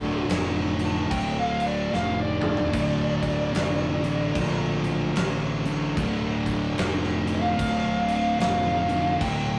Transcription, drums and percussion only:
0.29 snare, crash
0.79 crash
1.11 kick, crash
1.60 crash
1.94 snare
2.41 mid tom
2.57 floor tom
2.74 kick, crash
3.23 kick, crash
3.55 snare, crash
4.04 crash
4.35 kick, crash
4.84 crash
5.16 snare, crash
5.65 crash
5.97 kick, crash
6.46 kick, crash
6.78 snare, crash
7.04 snare
7.27 crash
7.59 kick, crash
8.08 crash
8.40 snare, crash
8.89 crash
9.21 kick, crash

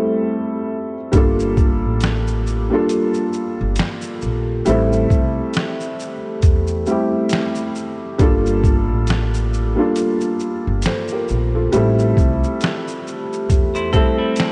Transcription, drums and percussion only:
1.13 kick, closed hi-hat, shaker
1.39 shaker
1.57 kick, shaker
2.01 snare, closed hi-hat, shaker
2.27 shaker
2.47 shaker
2.89 closed hi-hat, shaker
3.14 shaker
3.33 shaker
3.76 snare, closed hi-hat, shaker
4.01 shaker
4.22 shaker
4.66 closed hi-hat, shaker
4.92 shaker
5.10 kick, shaker
5.54 snare, closed hi-hat, shaker
5.81 shaker
6.00 shaker
6.42 kick, closed hi-hat, shaker
6.67 shaker
6.86 shaker
7.29 snare, closed hi-hat, shaker
7.55 shaker
7.75 shaker
8.19 kick, closed hi-hat, shaker
8.46 shaker
8.64 kick, shaker
9.07 snare, closed hi-hat, shaker
9.34 shaker
9.53 shaker
9.96 closed hi-hat, shaker
10.21 shaker
10.40 shaker
10.82 snare, closed hi-hat, shaker
11.08 shaker
11.28 shaker
11.73 closed hi-hat, shaker
11.99 shaker
12.17 kick, shaker
12.44 shaker
12.61 snare, closed hi-hat, shaker
12.88 shaker
13.07 shaker
13.33 shaker
13.50 kick, closed hi-hat, shaker
13.75 shaker
13.93 kick, shaker
14.36 snare, closed hi-hat, shaker

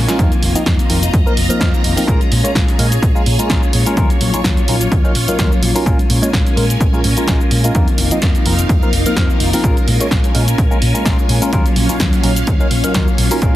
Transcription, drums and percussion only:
0.09 snare, closed hi-hat, shaker, maracas
0.19 kick, closed hi-hat, shaker
0.32 closed hi-hat, shaker
0.43 open hi-hat
0.55 closed hi-hat, shaker
0.66 kick, snare, closed hi-hat, shaker
0.79 closed hi-hat, shaker
0.90 open hi-hat
1.03 closed hi-hat, shaker
1.14 kick, closed hi-hat, shaker
1.27 shaker
1.37 open hi-hat
1.50 closed hi-hat, shaker
1.61 kick, snare, closed hi-hat, shaker
1.74 shaker
1.84 open hi-hat
1.97 open hi-hat, shaker
2.08 kick, closed hi-hat, shaker
2.21 closed hi-hat, shaker
2.32 open hi-hat
2.45 closed hi-hat, shaker
2.55 kick, snare, closed hi-hat, shaker
2.68 closed hi-hat, shaker
2.79 open hi-hat
2.92 closed hi-hat, shaker
3.03 kick, closed hi-hat, shaker
3.16 shaker
3.26 open hi-hat
3.39 closed hi-hat, shaker
3.50 kick, snare, closed hi-hat, shaker
3.63 shaker
3.73 open hi-hat
3.86 closed hi-hat, shaker
3.97 kick, closed hi-hat, shaker
4.10 closed hi-hat, shaker
4.21 open hi-hat
4.34 closed hi-hat, shaker
4.44 kick, snare, closed hi-hat, shaker
4.57 closed hi-hat, shaker
4.68 open hi-hat
4.81 closed hi-hat, shaker
4.92 kick, closed hi-hat, shaker
5.05 shaker
5.15 open hi-hat
5.28 closed hi-hat, shaker
5.39 kick, snare, closed hi-hat, shaker
5.52 shaker
5.63 open hi-hat
5.76 open hi-hat, shaker
5.86 kick, closed hi-hat, shaker
5.99 closed hi-hat, shaker
6.10 open hi-hat
6.23 closed hi-hat, shaker
6.33 kick, snare, closed hi-hat, shaker
6.47 closed hi-hat, shaker
6.57 open hi-hat
6.70 closed hi-hat, shaker
6.81 kick, closed hi-hat, shaker
6.94 shaker
7.04 open hi-hat
7.17 closed hi-hat, shaker
7.28 kick, snare, closed hi-hat, shaker
7.41 shaker
7.51 open hi-hat
7.64 closed hi-hat, shaker
7.75 kick, closed hi-hat, shaker
7.88 closed hi-hat, shaker
7.98 open hi-hat
8.11 closed hi-hat, shaker
8.22 kick, snare, closed hi-hat, shaker
8.35 closed hi-hat, shaker
8.46 open hi-hat
8.59 closed hi-hat, shaker
8.69 kick, closed hi-hat, shaker
8.83 shaker
8.93 open hi-hat
9.06 closed hi-hat, shaker
9.17 kick, snare, closed hi-hat, shaker
9.30 shaker
9.40 open hi-hat
9.53 open hi-hat, shaker
9.64 kick, closed hi-hat, shaker
9.77 closed hi-hat, shaker
9.88 open hi-hat
10.01 closed hi-hat, shaker
10.11 kick, snare, closed hi-hat, shaker
10.24 closed hi-hat, shaker
10.35 open hi-hat
10.48 closed hi-hat, shaker
10.58 kick, closed hi-hat, shaker
10.71 shaker
10.82 open hi-hat
10.95 closed hi-hat, shaker
11.06 kick, snare, closed hi-hat, shaker
11.19 shaker
11.29 open hi-hat
11.42 closed hi-hat, shaker
11.53 kick, closed hi-hat, shaker
11.66 closed hi-hat, shaker
11.76 open hi-hat
11.89 closed hi-hat, shaker
12.00 kick, snare, closed hi-hat, shaker
12.13 closed hi-hat, shaker
12.24 open hi-hat
12.36 closed hi-hat, shaker
12.47 kick, closed hi-hat, shaker
12.61 shaker
12.71 open hi-hat
12.84 closed hi-hat, shaker
12.94 kick, snare, closed hi-hat, shaker
13.08 shaker
13.18 open hi-hat
13.31 open hi-hat, shaker
13.42 kick, closed hi-hat, shaker

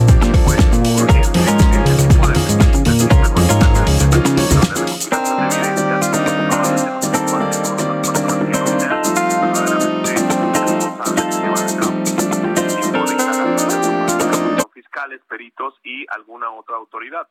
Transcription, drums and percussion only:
0.08 kick, closed hi-hat, shaker
0.22 snare, closed hi-hat, shaker
0.34 kick, cross-stick, open hi-hat
0.47 open hi-hat, low conga, shaker
0.59 kick, snare, closed hi-hat, shaker
0.73 closed hi-hat, shaker
0.85 open hi-hat
0.98 closed hi-hat, shaker
1.09 kick, closed hi-hat, shaker
1.23 closed hi-hat, shaker
1.34 open hi-hat, high conga
1.47 closed hi-hat, shaker
1.59 kick, snare, closed hi-hat, shaker
1.73 shaker
1.86 open hi-hat
1.99 cross-stick, closed hi-hat, shaker
2.10 kick, closed hi-hat, shaker
2.23 cross-stick, closed hi-hat, shaker
2.35 open hi-hat, low conga
2.49 closed hi-hat, shaker
2.61 kick, snare, closed hi-hat, shaker
2.73 closed hi-hat, shaker
2.85 open hi-hat, low conga
2.99 closed hi-hat, shaker
3.11 kick, closed hi-hat, shaker
3.24 closed hi-hat, shaker
3.36 open hi-hat, high conga
3.50 closed hi-hat, shaker
3.61 kick, snare, closed hi-hat, shaker
3.75 cross-stick, closed hi-hat, shaker
3.87 open hi-hat
4.00 cross-stick, closed hi-hat, shaker
4.12 closed hi-hat, shaker
4.25 snare, closed hi-hat, shaker
4.37 cross-stick, open hi-hat, high conga
4.50 open hi-hat, low conga, shaker
4.62 snare, closed hi-hat, shaker
4.76 closed hi-hat, shaker
4.87 open hi-hat
5.00 closed hi-hat, shaker
5.13 shaker
5.25 shaker
5.51 shaker
5.63 shaker
5.77 shaker
6.02 cross-stick, shaker
6.14 shaker
6.26 cross-stick, shaker
6.52 shaker
6.64 shaker
6.77 shaker
7.02 shaker
7.14 shaker
7.28 shaker
7.53 shaker
7.65 shaker
7.78 cross-stick, shaker
8.04 cross-stick, shaker
8.15 shaker
8.29 shaker
8.54 shaker
8.67 shaker
8.79 shaker
9.05 shaker
9.16 shaker
9.30 shaker
9.55 shaker
9.67 shaker
9.81 shaker
10.04 cross-stick, shaker
10.17 shaker
10.30 cross-stick, shaker
10.55 shaker
10.67 shaker
10.81 shaker
11.06 shaker
11.17 shaker
11.32 shaker
11.57 shaker
11.68 shaker
11.82 cross-stick, shaker
12.06 cross-stick, shaker
12.19 shaker
12.32 shaker
12.57 shaker
12.69 shaker
12.82 shaker
13.07 shaker
13.19 shaker
13.33 shaker
13.58 shaker
13.70 shaker
13.83 shaker
14.08 cross-stick, shaker
14.20 shaker
14.33 cross-stick, shaker
14.60 shaker

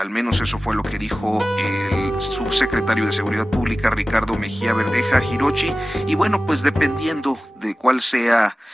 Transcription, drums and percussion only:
0.32 frame drum
0.85 frame drum
1.11 frame drum
1.64 frame drum
1.92 frame drum
2.46 frame drum
2.73 frame drum
3.26 frame drum
3.53 frame drum
4.07 frame drum
4.33 frame drum
4.87 frame drum
5.14 frame drum
5.68 frame drum
5.95 frame drum
6.49 frame drum
6.76 frame drum

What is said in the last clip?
Al menos eso fue lo que dijo el subsecretario de Seguridad Pública, Ricardo Mejía Verdeja Hirochi. Y bueno, pues dependiendo de cuál sea